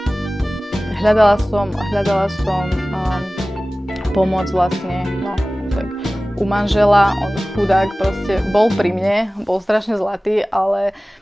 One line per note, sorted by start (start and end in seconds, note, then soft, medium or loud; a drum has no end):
0.00 0.11 A#4 medium
0.06 0.38 G1 loud
0.06 1.32 B3 medium
0.06 1.33 D4 medium
0.06 1.33 F4 medium
0.06 1.33 A#4 medium
0.06 0.29 D5 medium
0.06 kick loud
0.06 closed hi-hat medium
0.27 0.40 G5 medium
0.39 0.56 F1 medium
0.39 0.58 D5 medium
0.39 kick medium
0.39 closed hi-hat medium
0.60 0.77 D5 medium
0.72 1.36 F1 medium
0.72 0.93 F3 medium
0.72 0.93 B3 medium
0.72 0.94 D4 medium
0.72 0.94 A#4 medium
0.72 0.91 G5 medium
0.72 snare medium
0.72 closed hi-hat medium
0.72 tambourine loud
0.94 1.07 A#5 medium
1.06 1.40 D6 medium
1.06 closed hi-hat medium
1.24 1.44 B3 soft
1.24 1.43 D4 soft
1.24 1.43 A#4 medium
1.38 1.71 G1 medium
1.38 2.33 B3 medium
1.38 2.34 D4 medium
1.38 2.34 F4 medium
1.38 2.34 A#4 medium
1.38 kick medium
1.38 closed hi-hat medium
1.72 2.04 G1 medium
1.72 closed hi-hat medium
1.77 1.95 A#5 loud
1.94 2.12 G5 medium
2.05 2.36 E2 medium
2.05 2.26 F3 medium
2.05 2.27 B3 medium
2.05 2.27 D4 medium
2.05 2.27 A#4 medium
2.05 snare loud
2.05 closed hi-hat medium
2.05 tambourine loud
2.10 2.24 F5 medium
2.27 2.40 D5 medium
2.38 2.69 D2 medium
2.38 2.70 B3 medium
2.38 2.70 D4 medium
2.38 2.71 F4 medium
2.38 2.71 A#4 medium
2.38 kick medium
2.38 closed hi-hat medium
2.44 2.63 A#5 medium
2.61 2.74 F5 medium
2.71 3.03 D2 loud
2.71 2.93 F#3 medium
2.71 3.98 C4 medium
2.71 2.93 C4 medium
2.71 2.93 F4 medium
2.71 3.99 F4 medium
2.71 3.99 F#4 medium
2.71 2.93 A4 medium
2.71 3.99 A4 medium
2.71 kick loud
2.71 closed hi-hat medium
2.77 2.84 C5 medium
2.77 2.86 D5 medium
2.77 2.96 F5 medium
2.95 3.07 D5 medium
3.05 3.22 C2 loud
3.05 kick medium
3.05 closed hi-hat medium
3.10 3.18 G4 medium
3.10 3.19 A#4 medium
3.10 3.40 D5 medium
3.38 4.01 C2 medium
3.38 3.59 F#3 medium
3.38 3.59 C4 medium
3.38 3.59 F4 medium
3.38 3.60 A4 medium
3.38 3.55 E5 medium
3.38 snare medium
3.38 closed hi-hat medium
3.38 tambourine loud
3.56 3.71 A5 medium
3.71 closed hi-hat medium
3.89 4.09 C4 soft
3.89 4.09 F4 soft
3.89 4.08 A4 medium
3.89 4.05 E5 medium
4.04 4.36 D2 medium
4.04 5.00 C4 medium
4.04 5.00 F4 medium
4.04 5.00 F#4 medium
4.04 5.00 A4 medium
4.04 4.23 B4 medium
4.04 kick medium
4.04 closed hi-hat medium
4.23 4.39 D5 medium
4.38 4.70 D2 medium
4.38 4.56 E5 medium
4.38 closed hi-hat medium
4.56 4.71 B4 medium
4.71 4.92 F#3 medium
4.71 4.92 C4 medium
4.71 4.88 E4 medium
4.71 4.93 F4 medium
4.71 4.93 A4 loud
4.71 snare loud
4.71 closed hi-hat medium
4.71 tambourine loud
4.89 5.21 C2 medium
4.89 5.05 A4 medium
5.04 5.26 F#3 medium
5.04 5.36 C4 medium
5.04 5.26 C4 medium
5.04 5.36 F4 medium
5.04 5.26 F4 medium
5.04 5.37 F#4 medium
5.04 5.37 A4 medium
5.04 5.27 A4 medium
5.04 5.22 B4 medium
5.04 closed hi-hat medium
5.22 5.38 G4 medium
5.37 5.69 C2 loud
5.37 5.59 G3 medium
5.37 6.64 C4 medium
5.37 5.70 D4 medium
5.37 5.59 D#4 medium
5.37 6.64 E4 medium
5.37 5.59 E4 medium
5.37 6.64 G4 medium
5.37 6.65 A#4 medium
5.37 5.59 A#4 medium
5.37 kick loud
5.37 closed hi-hat medium
5.71 5.88 A#1 loud
5.71 6.36 C4 medium
5.71 kick medium
5.71 closed hi-hat medium
6.04 6.67 A#1 medium
6.04 6.25 G3 medium
6.04 6.26 D#4 medium
6.04 6.26 E4 medium
6.04 6.26 A#4 loud
6.04 snare medium
6.04 closed hi-hat medium
6.04 tambourine loud
6.37 closed hi-hat medium
6.56 6.76 D#4 soft
6.56 6.75 E4 soft
6.56 6.75 A#4 soft
6.56 snare soft
6.70 7.02 C2 loud
6.70 7.65 D#4 medium
6.70 7.65 E4 medium
6.70 7.66 G4 medium
6.70 7.66 A4 medium
6.70 kick medium
6.70 closed hi-hat medium
7.04 7.36 C2 medium
7.04 7.26 A#5 loud
7.04 closed hi-hat medium
7.24 7.38 G5 medium
7.37 7.58 G3 medium
7.37 7.58 D#4 medium
7.37 7.59 E4 medium
7.37 7.59 A#4 medium
7.37 7.56 G5 medium
7.37 snare loud
7.37 closed hi-hat medium
7.37 tambourine loud
7.55 7.86 A1 medium
7.55 7.71 D5 medium
7.69 7.91 G3 soft
7.69 8.02 D#4 medium
7.69 7.92 D#4 soft
7.69 8.02 E4 medium
7.69 7.92 E4 medium
7.69 8.02 G4 medium
7.69 8.03 A#4 medium
7.69 7.92 A#4 medium
7.69 closed hi-hat medium
7.74 7.92 A#5 medium
7.90 8.08 G5 medium
8.03 8.35 G1 loud
8.03 9.11 B3 medium
8.03 8.24 B3 medium
8.03 9.11 D4 medium
8.03 8.25 D4 medium
8.03 9.11 F4 medium
8.03 8.25 F4 medium
8.03 9.11 A#4 medium
8.03 8.25 A#4 medium
8.03 8.22 F5 medium
8.03 kick loud
8.03 closed hi-hat medium
8.24 8.41 D5 medium
8.37 8.54 F1 loud
8.37 8.71 G5 loud
8.37 kick medium
8.37 closed hi-hat medium
8.70 9.11 G2 medium
8.70 8.91 B3 medium
8.70 8.91 D4 medium
8.70 8.92 F4 medium
8.70 8.92 A#4 medium
8.70 snare loud
8.70 closed hi-hat medium
8.70 tambourine loud
9.04 closed hi-hat medium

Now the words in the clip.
hľadala som, hľadala som um, pomoc vlastne, no tak u manžela, on chudák proste bol pri mne, bol strašne zlatý, ale